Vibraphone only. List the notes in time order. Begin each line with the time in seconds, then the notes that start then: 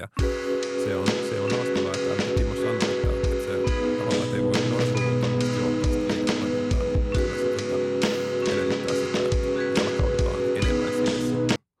0.17 C#4 F#4 G#4
0.23 B4
1.47 C#4 F#4
1.52 G#4 B4
2.58 C#4 F#4
2.63 G#4 B4
3.64 B3 D#4 G#4
3.70 B4
4.95 B3 D#4
4.99 G#4 B4
7.12 C#4 F#4
7.16 G#4 B4
8.43 C#4 F#4
8.47 G#4 B4
9.54 C#4 F#4
9.58 G#4 B4
10.60 B3 D#4
10.64 G#4 B4